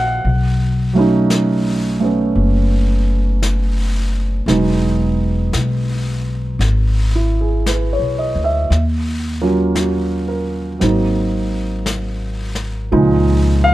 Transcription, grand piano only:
0, 0, Header, 1, 2, 480
1, 0, Start_track
1, 0, Tempo, 1056338
1, 110, Time_signature, 4, 2, 24, 8
1, 6242, End_track
2, 0, Start_track
2, 0, Title_t, "Grand piano"
2, 0, Program_c, 0, 0
2, 0, Control_c, 0, 64, 127
2, 0, Note_on_c, 0, 53, 41
2, 0, Note_on_c, 0, 56, 42
2, 0, Note_on_c, 0, 58, 39
2, 0, Note_on_c, 0, 61, 49
2, 0, Note_on_c, 0, 73, 57
2, 0, Note_on_c, 0, 76, 57
2, 0, Note_on_c, 0, 77, 95
2, 0, Note_on_c, 0, 78, 74
2, 99, Note_off_c, 0, 53, 0
2, 109, Note_off_c, 0, 56, 0
2, 109, Note_off_c, 0, 58, 0
2, 115, Control_c, 0, 64, 0
2, 117, Note_off_c, 0, 76, 0
2, 118, Note_off_c, 0, 73, 0
2, 119, Note_off_c, 0, 77, 0
2, 123, Note_off_c, 0, 61, 0
2, 184, Control_c, 0, 64, 127
2, 424, Note_on_c, 0, 54, 49
2, 427, Note_off_c, 0, 78, 0
2, 432, Note_on_c, 0, 57, 38
2, 442, Note_on_c, 0, 61, 43
2, 449, Note_on_c, 0, 63, 52
2, 902, Note_off_c, 0, 57, 0
2, 909, Note_on_c, 0, 57, 36
2, 916, Note_off_c, 0, 61, 0
2, 918, Note_on_c, 0, 59, 32
2, 923, Note_on_c, 0, 61, 38
2, 2026, Note_off_c, 0, 54, 0
2, 2031, Note_off_c, 0, 59, 0
2, 2032, Note_off_c, 0, 63, 0
2, 2033, Note_on_c, 0, 54, 36
2, 2035, Note_off_c, 0, 57, 0
2, 2035, Note_on_c, 0, 56, 37
2, 2038, Note_on_c, 0, 59, 35
2, 2038, Note_on_c, 0, 63, 42
2, 2041, Control_c, 0, 64, 0
2, 2042, Note_off_c, 0, 61, 0
2, 2118, Control_c, 0, 64, 127
2, 3251, Note_on_c, 0, 64, 36
2, 3367, Note_on_c, 0, 68, 36
2, 3394, Note_off_c, 0, 64, 0
2, 3485, Note_on_c, 0, 71, 32
2, 3531, Note_off_c, 0, 68, 0
2, 3603, Note_on_c, 0, 73, 42
2, 3708, Note_off_c, 0, 71, 0
2, 3719, Note_on_c, 0, 75, 45
2, 3807, Note_off_c, 0, 73, 0
2, 3836, Note_on_c, 0, 76, 43
2, 3867, Note_off_c, 0, 75, 0
2, 3958, Note_off_c, 0, 54, 0
2, 3959, Note_off_c, 0, 56, 0
2, 3960, Note_off_c, 0, 59, 0
2, 3961, Note_off_c, 0, 63, 0
2, 3965, Control_c, 0, 64, 0
2, 4005, Note_off_c, 0, 76, 0
2, 4059, Control_c, 0, 64, 127
2, 4278, Note_on_c, 0, 54, 44
2, 4278, Note_on_c, 0, 58, 36
2, 4280, Note_on_c, 0, 61, 38
2, 4282, Note_on_c, 0, 65, 42
2, 4439, Note_on_c, 0, 66, 36
2, 4673, Note_on_c, 0, 70, 40
2, 4821, Note_off_c, 0, 66, 0
2, 4896, Note_off_c, 0, 54, 0
2, 4903, Note_off_c, 0, 58, 0
2, 4903, Note_on_c, 0, 54, 39
2, 4910, Note_on_c, 0, 58, 35
2, 4914, Note_on_c, 0, 60, 33
2, 4917, Note_off_c, 0, 61, 0
2, 4917, Note_off_c, 0, 65, 0
2, 4922, Control_c, 0, 64, 0
2, 4924, Note_on_c, 0, 63, 42
2, 5004, Control_c, 0, 64, 127
2, 5015, Note_off_c, 0, 70, 0
2, 5865, Note_off_c, 0, 54, 0
2, 5868, Note_off_c, 0, 58, 0
2, 5869, Note_off_c, 0, 63, 0
2, 5870, Note_off_c, 0, 60, 0
2, 5870, Note_on_c, 0, 53, 48
2, 5871, Note_on_c, 0, 56, 49
2, 5875, Note_on_c, 0, 46, 48
2, 5876, Note_on_c, 0, 63, 56
2, 5877, Control_c, 0, 64, 0
2, 5957, Control_c, 0, 64, 127
2, 6198, Note_on_c, 0, 77, 83
2, 6242, Note_off_c, 0, 46, 0
2, 6242, Note_off_c, 0, 53, 0
2, 6242, Note_off_c, 0, 56, 0
2, 6242, Note_off_c, 0, 63, 0
2, 6242, Note_off_c, 0, 77, 0
2, 6242, End_track
0, 0, End_of_file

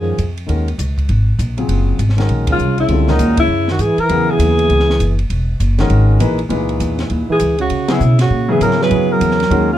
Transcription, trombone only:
0, 0, Header, 1, 2, 480
1, 0, Start_track
1, 0, Tempo, 300752
1, 782, Time_signature, 4, 2, 24, 8
1, 15593, End_track
2, 0, Start_track
2, 0, Title_t, "Trombone"
2, 0, Program_c, 0, 57
2, 0, Note_on_c, 0, 53, 64
2, 552, Note_off_c, 0, 53, 0
2, 3981, Note_on_c, 0, 49, 69
2, 4417, Note_off_c, 0, 49, 0
2, 4462, Note_on_c, 0, 49, 57
2, 4960, Note_on_c, 0, 46, 64
2, 4984, Note_off_c, 0, 49, 0
2, 5419, Note_off_c, 0, 46, 0
2, 5432, Note_on_c, 0, 49, 64
2, 5862, Note_off_c, 0, 49, 0
2, 5909, Note_on_c, 0, 51, 71
2, 6107, Note_on_c, 0, 52, 86
2, 6131, Note_off_c, 0, 51, 0
2, 6393, Note_off_c, 0, 52, 0
2, 6393, Note_on_c, 0, 52, 83
2, 6872, Note_off_c, 0, 52, 0
2, 6872, Note_on_c, 0, 52, 71
2, 8294, Note_off_c, 0, 52, 0
2, 11645, Note_on_c, 0, 52, 72
2, 12088, Note_off_c, 0, 52, 0
2, 12120, Note_on_c, 0, 49, 68
2, 12614, Note_off_c, 0, 49, 0
2, 12614, Note_on_c, 0, 49, 70
2, 13086, Note_off_c, 0, 49, 0
2, 13101, Note_on_c, 0, 49, 67
2, 13537, Note_off_c, 0, 49, 0
2, 13580, Note_on_c, 0, 52, 72
2, 13738, Note_off_c, 0, 52, 0
2, 13790, Note_on_c, 0, 54, 89
2, 14045, Note_off_c, 0, 54, 0
2, 14068, Note_on_c, 0, 54, 77
2, 14539, Note_off_c, 0, 54, 0
2, 14539, Note_on_c, 0, 54, 80
2, 15490, Note_off_c, 0, 54, 0
2, 15526, Note_on_c, 0, 49, 75
2, 15593, Note_off_c, 0, 49, 0
2, 15593, End_track
0, 0, End_of_file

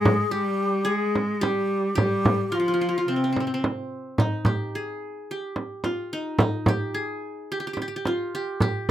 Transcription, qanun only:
0, 0, Header, 1, 2, 480
1, 0, Start_track
1, 0, Tempo, 551978
1, 1721, Time_signature, 4, 2, 24, 8
1, 7741, End_track
2, 0, Start_track
2, 0, Title_t, "Qanun"
2, 0, Program_c, 0, 107
2, 0, Note_on_c, 0, 68, 92
2, 0, Note_on_c, 0, 71, 68
2, 207, Note_off_c, 0, 71, 0
2, 272, Note_on_c, 0, 67, 81
2, 324, Note_off_c, 0, 68, 0
2, 736, Note_on_c, 0, 68, 94
2, 788, Note_off_c, 0, 67, 0
2, 1228, Note_on_c, 0, 67, 91
2, 1281, Note_off_c, 0, 68, 0
2, 1695, Note_off_c, 0, 67, 0
2, 1699, Note_on_c, 0, 67, 82
2, 2190, Note_on_c, 0, 65, 79
2, 2254, Note_off_c, 0, 65, 0
2, 2257, Note_on_c, 0, 65, 55
2, 2327, Note_off_c, 0, 65, 0
2, 2330, Note_on_c, 0, 65, 58
2, 2376, Note_off_c, 0, 65, 0
2, 2380, Note_on_c, 0, 65, 55
2, 2444, Note_off_c, 0, 65, 0
2, 2447, Note_on_c, 0, 65, 68
2, 2507, Note_off_c, 0, 65, 0
2, 2510, Note_on_c, 0, 65, 59
2, 2585, Note_off_c, 0, 65, 0
2, 2589, Note_on_c, 0, 65, 65
2, 2679, Note_on_c, 0, 60, 65
2, 2746, Note_off_c, 0, 60, 0
2, 2749, Note_on_c, 0, 60, 44
2, 2790, Note_off_c, 0, 67, 0
2, 2813, Note_off_c, 0, 60, 0
2, 2816, Note_on_c, 0, 60, 51
2, 2888, Note_off_c, 0, 60, 0
2, 2891, Note_on_c, 0, 60, 50
2, 2956, Note_off_c, 0, 60, 0
2, 2959, Note_on_c, 0, 60, 53
2, 3013, Note_off_c, 0, 60, 0
2, 3016, Note_on_c, 0, 60, 46
2, 3074, Note_off_c, 0, 60, 0
2, 3077, Note_on_c, 0, 60, 59
2, 3649, Note_on_c, 0, 63, 71
2, 3759, Note_off_c, 0, 65, 0
2, 3880, Note_on_c, 0, 67, 62
2, 4132, Note_on_c, 0, 68, 68
2, 4185, Note_off_c, 0, 67, 0
2, 4469, Note_off_c, 0, 60, 0
2, 4617, Note_on_c, 0, 67, 71
2, 4670, Note_off_c, 0, 68, 0
2, 4903, Note_off_c, 0, 63, 0
2, 5080, Note_on_c, 0, 65, 75
2, 5330, Note_on_c, 0, 63, 76
2, 5563, Note_off_c, 0, 63, 0
2, 5566, Note_on_c, 0, 63, 67
2, 5709, Note_off_c, 0, 67, 0
2, 5812, Note_on_c, 0, 67, 74
2, 6039, Note_on_c, 0, 68, 74
2, 6091, Note_off_c, 0, 67, 0
2, 6249, Note_off_c, 0, 65, 0
2, 6536, Note_on_c, 0, 67, 78
2, 6588, Note_off_c, 0, 68, 0
2, 6605, Note_off_c, 0, 67, 0
2, 6609, Note_on_c, 0, 67, 60
2, 6666, Note_off_c, 0, 67, 0
2, 6670, Note_on_c, 0, 67, 67
2, 6722, Note_off_c, 0, 67, 0
2, 6725, Note_on_c, 0, 67, 56
2, 6794, Note_off_c, 0, 67, 0
2, 6797, Note_on_c, 0, 67, 67
2, 6820, Note_off_c, 0, 63, 0
2, 6847, Note_off_c, 0, 67, 0
2, 6851, Note_on_c, 0, 67, 54
2, 6919, Note_off_c, 0, 67, 0
2, 6923, Note_on_c, 0, 67, 68
2, 7016, Note_on_c, 0, 65, 78
2, 7255, Note_off_c, 0, 67, 0
2, 7258, Note_on_c, 0, 67, 82
2, 7491, Note_off_c, 0, 67, 0
2, 7494, Note_on_c, 0, 67, 82
2, 7741, Note_off_c, 0, 65, 0
2, 7741, Note_off_c, 0, 67, 0
2, 7741, End_track
0, 0, End_of_file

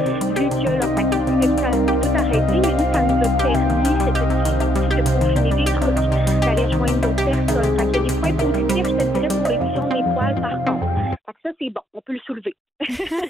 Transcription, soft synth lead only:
0, 0, Header, 1, 2, 480
1, 0, Start_track
1, 0, Key_signature, -3, "minor"
1, 0, Tempo, 606061
1, 1846, Time_signature, 4, 2, 24, 8
1, 8848, End_track
2, 0, Start_track
2, 0, Title_t, "Soft synth lead"
2, 0, Program_c, 0, 80
2, 0, Note_on_c, 0, 74, 106
2, 374, Note_off_c, 0, 74, 0
2, 649, Note_on_c, 0, 75, 84
2, 889, Note_on_c, 0, 74, 97
2, 901, Note_off_c, 0, 75, 0
2, 1368, Note_on_c, 0, 70, 85
2, 1380, Note_off_c, 0, 74, 0
2, 1609, Note_on_c, 0, 74, 89
2, 1620, Note_off_c, 0, 70, 0
2, 1844, Note_off_c, 0, 74, 0
2, 1849, Note_on_c, 0, 75, 104
2, 2071, Note_off_c, 0, 75, 0
2, 2088, Note_on_c, 0, 77, 110
2, 2720, Note_off_c, 0, 77, 0
2, 2753, Note_on_c, 0, 80, 78
2, 2809, Note_on_c, 0, 79, 111
2, 2821, Note_off_c, 0, 80, 0
2, 3282, Note_off_c, 0, 79, 0
2, 3287, Note_on_c, 0, 75, 91
2, 3621, Note_off_c, 0, 75, 0
2, 4006, Note_on_c, 0, 72, 87
2, 4245, Note_on_c, 0, 74, 99
2, 4257, Note_off_c, 0, 72, 0
2, 4723, Note_on_c, 0, 75, 117
2, 4735, Note_off_c, 0, 74, 0
2, 5207, Note_on_c, 0, 72, 92
2, 5218, Note_off_c, 0, 75, 0
2, 5566, Note_off_c, 0, 72, 0
2, 5929, Note_on_c, 0, 68, 112
2, 6376, Note_off_c, 0, 68, 0
2, 6647, Note_on_c, 0, 70, 101
2, 6887, Note_on_c, 0, 72, 116
2, 6899, Note_off_c, 0, 70, 0
2, 7367, Note_off_c, 0, 72, 0
2, 7370, Note_on_c, 0, 74, 93
2, 7609, Note_on_c, 0, 77, 113
2, 7620, Note_off_c, 0, 74, 0
2, 8566, Note_on_c, 0, 79, 111
2, 8578, Note_off_c, 0, 77, 0
2, 8848, Note_off_c, 0, 79, 0
2, 8848, End_track
0, 0, End_of_file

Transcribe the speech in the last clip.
vu que leurs activités étaient tout, tout arrêtées, mais nous, ça nous a permis, cette édition-ci, de peaufiner des trucs, d'aller rejoindre d'autres personnes. Fait qu'il y a des points positifs, je te dirais, pour l'édition de mes poils, par contre. Fait que ça, c'est bon, on peut le soulever.